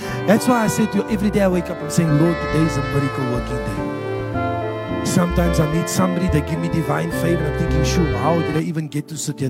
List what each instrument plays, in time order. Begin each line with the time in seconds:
Already playing: harmonium F3 B3 G4, viola G4, clarinet D5
0.08 upright bass B2, felt piano G4
0.36 felt piano D4, viola B4
0.65 upright bass F1, felt piano G4
0.94 felt piano D4, clarinet B4
1.09 upright bass B1
1.23 felt piano G4
1.51 upright bass D2, harmonium D3 C4 F4, felt piano D4, viola A4, clarinet E5
1.80 felt piano A4, clarinet D5
2.08 upright bass D2, felt piano C4, glockenspiel G6
2.26 glockenspiel B6
2.37 felt piano A4
2.45 glockenspiel C7
2.50 upright bass A1
2.65 felt piano D4, clarinet C5
2.93 upright bass A1, felt piano A4, clarinet D5
3.21 felt piano D4
3.35 upright bass A1
3.49 felt piano A4
3.77 upright bass D3, felt piano D4, viola G4, clarinet C5
4.05 felt piano G4
4.19 upright bass D3
4.33 upright bass F2, harmonium F3 A3 A4, felt piano C4, viola F4, clarinet F5
4.61 felt piano A4, clarinet E5
4.88 upright bass F2, felt piano C4
5.17 felt piano A4
5.30 upright bass C2
5.45 felt piano C4, clarinet D5
5.72 upright bass F3, felt piano A4, clarinet E5
6.00 felt piano C4
6.28 upright bass E2, felt piano A4
6.49 viola D#4
6.55 felt piano C4, viola E4, clarinet A4
6.70 upright bass D2
6.84 felt piano G4
7.11 upright bass C2, harmonium C3 E4, felt piano C4, viola G4, clarinet D5, glockenspiel A6
7.39 felt piano A4, clarinet C5
7.67 upright bass C2, felt piano C4
7.95 felt piano A4, clarinet B4
8.10 upright bass G2
8.23 felt piano C4, clarinet A4
8.50 upright bass G2, felt piano G4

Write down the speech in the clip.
That's why I said to you every day I wake up, I'm saying, Lord, today is a miracle working day. Sometimes I meet somebody, they give me divine favor, and I'm thinking, sure, how did I even get to sit here?